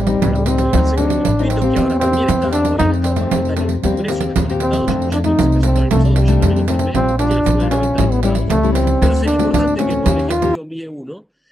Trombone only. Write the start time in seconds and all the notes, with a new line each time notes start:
Already playing: G3
0.46 C4
0.97 D4
1.48 C4
1.99 C4
2.52 D4
2.79 D#4
3.04 C4
3.57 A3
3.82 G3
3.97 G3
4.62 C4
5.13 D4
5.24 D#4
5.64 C4
5.91 A3
6.16 G3
6.68 C4
6.95 C4
7.19 D4
7.71 C#4
8.11 B3
8.23 G3
8.49 A3
8.74 C4
9.25 D4
9.53 D4
9.77 C#4
10.29 F4